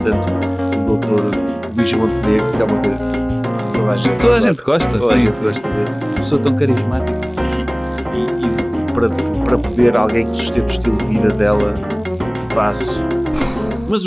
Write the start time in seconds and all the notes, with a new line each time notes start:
Already playing: F2 G#3 B3
0.11 F#2 F3 A#3 B3 D#4, high bongo, low bongo, low timbale, short guiro, maracas
0.26 F3 A#3 B3 C#4 D#4, high bongo, low conga, high timbale, short guiro, maracas
0.34 F3 A#3 B3 D#4
0.42 high bongo, high conga, high timbale, long guiro, claves, maracas
0.57 A#3 C#4, high conga, maracas
0.72 high bongo, high conga, high timbale, low timbale, short guiro, claves, maracas
0.87 A#2, high bongo, high conga, short guiro, maracas
1.02 F3 F#3 G#3 A#3 C#4, high bongo, high conga, high timbale, long guiro, maracas
1.17 C4 D#4, high bongo, high conga, high timbale, maracas
1.32 F2 F3 G#3 A#3 C#4, high bongo, low bongo, high conga, high timbale, low timbale, short guiro, claves, maracas
1.48 high bongo, high conga, short guiro, maracas
1.62 high bongo, high conga, high timbale, long guiro, maracas
1.78 C#4 F4, high conga, maracas
1.93 D#3 A3 C4 C#4, high bongo, high conga, high timbale, low timbale, short guiro, claves, maracas
2.08 C2, high bongo, short guiro, maracas
2.23 D#3 A3 C4 C#4 D#4, high bongo, high conga, high timbale, long guiro, maracas
2.38 C2 F4 A4, high bongo, high conga, high timbale, claves, maracas
2.53 A#1 D#3 F3 A3 C4 C#4, high bongo, low bongo, high conga, low timbale, short guiro, maracas
2.68 D#3 G#3 A3 C4 D#4, high bongo, high conga, high timbale, short guiro, maracas
2.76 D#3 A3 C4 C#4
2.84 high bongo, high conga, high timbale, long guiro, claves, maracas
2.99 G#3 C4, high conga, maracas
3.14 high bongo, high conga, high timbale, low timbale, short guiro, claves, maracas
3.29 A#2, high bongo, high conga, short guiro, maracas
3.44 C#3 F3 G#3 A#3 C4, high bongo, high conga, high timbale, long guiro, maracas
3.59 F3 G#3, high bongo, high conga, high timbale, maracas
3.74 B2 C#3 F3 G#3 C5, high bongo, low bongo, high conga, high timbale, low timbale, short guiro, claves, maracas
3.89 high bongo, high conga, short guiro, maracas
4.04 B1 F#3 A3 B3, high bongo, high conga, high timbale, long guiro, claves, maracas
4.19 B1 F#3 A3 B3, high bongo, high conga, high timbale, long guiro, claves, maracas
4.80 B1 F#3 A3 B3, high bongo, high conga, high timbale, long guiro, claves, maracas
5.10 B1 F#3 A3 B3, high bongo, high conga, high timbale, long guiro, claves, maracas
5.25 C#3 F3 G#3 C4, high bongo, high conga, high timbale, long guiro, claves, maracas
5.41 high conga, maracas
5.56 high bongo, high conga, high timbale, low timbale, short guiro, claves, maracas
5.63 C#3 F3 G#3 C4
5.71 A#2, high bongo, high conga, short guiro, maracas
5.86 C#4, high bongo, high conga, high timbale, long guiro, maracas
6.01 C#3 F3 G#3 C4 D#4, high bongo, high conga, high timbale, maracas
6.16 G#2 C#4, high bongo, low bongo, high conga, high timbale, low timbale, short guiro, claves, maracas
6.31 C#3 F3 G#3 A#3 C4, high bongo, high conga, short guiro, maracas
6.46 C4, high bongo, high conga, high timbale, long guiro, maracas
6.62 A#3, high conga, maracas
6.69 D#3 F#3 A#3 C4
6.77 G#3, high bongo, high conga, high timbale, low timbale, short guiro, claves, maracas
6.92 D#2 F#3, high bongo, short guiro, maracas
6.99 D#3 F#3 A#3 D#4
7.07 high bongo, high conga, high timbale, long guiro, maracas
7.22 high bongo, high conga, high timbale, claves, maracas
7.37 C#2 D#3 F#3 A#3 C4, high bongo, low bongo, high conga, low timbale, short guiro, maracas
7.53 high bongo, high conga, high timbale, short guiro, maracas
7.68 D#3 F3 G#3 C4, high bongo, high conga, high timbale, long guiro, claves, maracas
7.83 high conga, maracas
7.98 high bongo, high conga, high timbale, low timbale, short guiro, claves, maracas
8.05 D#3 F3 G#3 C4
8.13 C#2 F#4, high bongo, high conga, short guiro, maracas
8.28 F4, high bongo, high conga, high timbale, long guiro, maracas
8.43 D#3 F3 G#3 C4, high bongo, high conga, high timbale, maracas
8.58 F2, high bongo, low bongo, high conga, high timbale, low timbale, short guiro, claves, maracas
8.73 D#3 F3 G#3 C4 D#4, high bongo, high conga, short guiro, maracas
8.88 C#4, high bongo, high conga, high timbale, long guiro, maracas
9.03 C4, high conga, maracas
9.10 D#3 F3 G#3 B3
9.18 D#4, high bongo, high conga, high timbale, low timbale, short guiro, claves, maracas
9.33 A#1 C#4, high bongo, short guiro, maracas
9.41 D#3 F3 G#3 B3
9.48 D4, high bongo, high conga, high timbale, long guiro, maracas
9.64 D2 F3, high bongo, high conga, low timbale, claves, maracas
9.79 D#2 D3 F3 G#3 B3, high bongo, low bongo, high conga, low timbale, short guiro, maracas
9.94 B3, high bongo, high conga, low timbale, short guiro, maracas
10.09 F3 F#3 G#3 A#3 C#4, high bongo, high conga, high timbale, long guiro, claves, maracas
10.24 high conga, maracas
10.39 high bongo, high conga, high timbale, low timbale, short guiro, claves, maracas
10.46 F3 F#3 G#3 C#4
10.54 A#1 G#3, high bongo, high conga, short guiro, maracas
10.69 F#3, high bongo, high conga, high timbale, long guiro, maracas
10.84 F3 F#3 G3 G#3 A#3, high bongo, high conga, high timbale, maracas
11.00 C2 G#3, high bongo, low bongo, high conga, high timbale, low timbale, short guiro, claves, maracas
11.14 F3 F#3 G#3 A#3 C#4, high bongo, high conga, short guiro, maracas
11.30 A3, high bongo, high conga, high timbale, long guiro, maracas
11.45 C3, high conga, maracas
11.52 D#3 G3 A#3 D4
11.60 D#3, high bongo, high conga, high timbale, low timbale, short guiro, claves, maracas
11.75 F2 G3, high bongo, short guiro, maracas
11.82 D#3 G3 A#3 D4
11.90 A3, high bongo, high conga, high timbale, long guiro, maracas
12.05 F#3, high bongo, high conga, high timbale, claves, maracas
12.20 A#1 D#3 F#3 A3 C4, high bongo, low bongo, high conga, low timbale, short guiro, maracas
12.35 high bongo, high conga, high timbale, short guiro, maracas
12.50 C#3 F3 G#3 C4, high bongo, high conga, high timbale, long guiro, claves, maracas
12.65 high conga, maracas
12.80 F#4, high bongo, high conga, high timbale, low timbale, short guiro, claves, maracas
12.87 C#3 F3 G#3 C4
12.95 C#2 E4, high bongo, high conga, short guiro, maracas
13.10 F4, high bongo, high conga, high timbale, long guiro, maracas
13.25 C#3 F3 G#3 C4 D#4, high bongo, high conga, high timbale, maracas
13.40 C#2 C4, high bongo, low bongo, high conga, high timbale, low timbale, short guiro, claves, maracas
13.55 C#3 F3 G#3 A3 C4, high bongo, high conga, short guiro, maracas
13.71 A#3, high bongo, high conga, high timbale, long guiro, maracas
13.86 B3, high conga, maracas